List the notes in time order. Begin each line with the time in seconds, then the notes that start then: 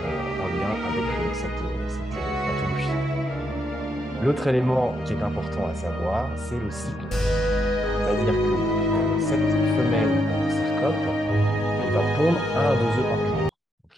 Already playing: A#3
0.02 C#2 A#3 D#4 G4 A#4 D#5 G5
0.39 A#3 A#4 D#5
0.72 A#3 A#4 D#5 A#5
1.07 B1 G#3 G#4 B4 D#5 G#5
1.42 G#3 B4 D#5
1.78 G#3 B4 D#5 E5
2.12 C#2 G#3 E4 F#4 B4 C#5 E5 F#5
2.51 G#3 C#5 E5
2.88 G#3 E4 C#5 E5
3.29 D2 F3 A#3 D4 G#4 A#4 D5 F5
3.33 G#3
3.71 G#3 A#4 F5
4.13 G#3 C4 A#4 C5 F5
4.56 D#2 D#3 G3 A#3 G4 A#4 D#5
4.66 D#3
4.75 D#3
4.84 D#3
4.98 G3 A#4 D#5
5.20 D#3
5.43 G3 A#4 D#5
5.56 D#3
5.65 D#3
5.73 D#3
5.82 D#3 A#4 D#5
5.89 D#3 G3
6.00 D#3
6.09 D#3
6.18 D#3
6.27 D#3 G3 A#4
6.31 A#4
6.36 D#3
6.45 D#3
6.54 D#3
6.64 D#3
6.69 G3 C#5
6.73 D#3 A#4
6.82 D#3
6.91 D#3
6.99 D#3
7.09 G#1 G#2 G#3 B3 B4 D#5 G#5, concert bass drum, crash
7.13 B4
7.83 D#3 D#4 G#4
8.17 B3 F#4 B4 B5
8.53 E4 E5
8.91 D#3 D#4
9.24 G3 C#4 D#4 C#5 D#5 G5 A#5
9.91 D#3 C#4
10.23 C#4 D#4 D#5 G5
10.27 A#3 D#4
10.95 D#3 C#4 D#4
11.28 G#1 G#2 B3 G#4 D#5 G#5
11.78 F#4
11.98 D#3 B3 G#4
12.32 G#3 A#4 D#5
13.00 D#3 B3 G#4
13.34 D#2 D#3 A#3 C#4 G4 D#5 G5 A#5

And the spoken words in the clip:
en lien avec cette, cette pathologie. L'autre élément qui est important à savoir, c'est le cycle. C'est-à-dire que cette femelle sarcopte, elle va pondre un à deux œufs par jour.